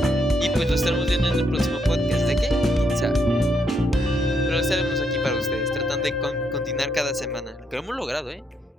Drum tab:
CC |----------------|--------------x-|----------------|----------------|
HH |x-x-x-x-x-x-x-x-|x-x-x-x-x-x-----|----------------|----------------|
SD |---oo-------o---|-o-oo-------o---|----------------|----------------|
BD |--o--o--o-----o-|--oo-o--o-----o-|----------------|----------------|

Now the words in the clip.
Y pues lo estaremos viendo en el próximo podcast. ¿De qué? ¿Quién sabe? Pero estaremos aquí para ustedes, tratando de con continuar cada semana. Lo que hemos logrado, ¿eh?